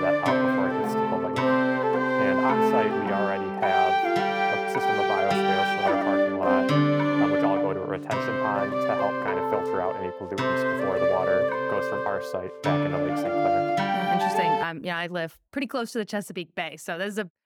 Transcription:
Already playing: D3 D4 C5 D5 F5
0.26 C3 C4 C5, high woodblock
0.31 C5
0.35 A4
0.41 C5
0.70 A4
0.83 A3 A4, low woodblock
1.33 C3 D5
1.37 C4 C5, high woodblock
1.42 C5
1.82 A4
1.93 C4 C5, low woodblock
2.36 C5
2.48 A3 A4, high woodblock
2.91 G4
3.05 G3 G4, high woodblock, low woodblock
3.57 A5
3.62 G4 G5, high woodblock
4.05 F4 F5
4.16 G3 G5, low woodblock
4.20 G4 G5
4.75 G4 G5, high woodblock
4.86 G5
4.92 G5
4.99 G5
5.12 G5
5.18 F5 G5
5.29 G3 G5, low woodblock
5.33 G4 G5
5.85 D5, high woodblock
5.91 D4 D5 F5
6.00 D5
6.05 D4
6.43 C4 C5, low woodblock
6.69 D3 D5
6.74 D4 D5
7.00 high woodblock
7.56 high woodblock, low woodblock
8.11 C3 C5, high woodblock
8.16 C5
8.55 D5
8.70 D5
8.98 C5
9.20 C5
9.26 A4, high woodblock
9.36 C5
9.42 A4
9.52 C5
9.58 A4
9.67 C5
9.75 A4
9.85 A4
10.38 C3 C5, high woodblock
10.79 D5
10.85 D5
10.92 D5
10.96 D5
11.04 D5
11.13 D5
11.21 D5
11.26 D5
11.33 D5
11.42 D5
11.47 C5 D5
11.52 C5, high woodblock
12.08 low woodblock
12.64 D3 D4 D5, high woodblock
12.68 D5
12.74 D5 F5
12.81 D5
12.90 D5 F5
12.97 D5
13.06 D5 F5
13.12 D5
13.17 G5
13.23 F4 F5
13.68 F5
13.77 G3 G4 G5, high woodblock
13.82 G5
14.20 A5
14.34 A4 A5
14.38 A5

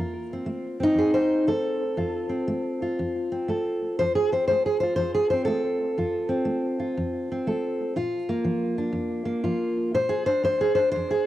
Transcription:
Already playing: F2 F4
0.33 C4
0.46 A3
0.80 C4 D#4
0.95 F2 G#4
1.14 C5
1.47 A3 A4
1.97 F2 F4
2.29 C4
2.48 A3
2.82 F4
2.99 F2
3.32 C4
3.48 A3 A4
3.99 F2 C5
4.15 G#4
4.32 C4 C5
4.47 A3 C5
4.66 G#4
4.80 F4 C5
4.96 F2 C5
5.14 G#4
5.30 C4 C5
5.45 A3 A4
5.98 F2 F4
6.29 C4
6.45 A3
6.80 F4
6.97 F2
7.32 C4
7.47 A3 A4
7.96 A#2 F4
8.29 A#3
8.45 F3
8.78 D4
8.92 F2
9.25 A#3
9.44 F3 F4
9.94 A#2 C5
10.09 G#4
10.26 D4 C5
10.43 A#3 C5
10.61 G#4
10.75 D4 C5
10.91 C5
10.96 F2
11.11 G#4

